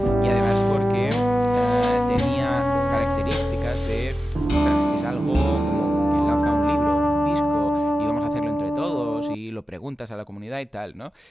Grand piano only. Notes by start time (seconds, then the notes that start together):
0.03 G3 B3 C#4
0.08 E4
1.82 C#4
2.75 B4
3.28 A4
3.92 G4
4.35 D2
4.41 D3
4.46 F3
4.51 G3
4.56 C4 E4
5.20 D2
5.25 D3
5.31 F3
5.36 G3
5.40 C4
5.45 E3
5.72 G4
5.80 B4
5.89 D5
5.97 F5
6.07 A5
6.19 C6
6.30 E6
6.43 G6